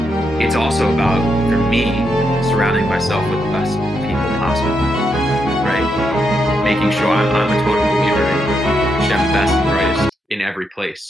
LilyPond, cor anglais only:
\new Staff \with { instrumentName = "Cor anglais" } { \time 12/8 \key aes \mixolydian \tempo 4. = 119 bes'2. des''2.~ | des''2 r4 c''2~ c''8 r8 | \key cis \minor cis'4 dis'8 e'4 fis'8 gis'4 fis'8 e'4 cis'8 | dis'4 gis8 bis8 bis8 cis'8 bis4 dis'8 dis'4. |
cis'4 dis'8 e'4 fis'8 gis'4 fis'8 e'4 cis'8 | }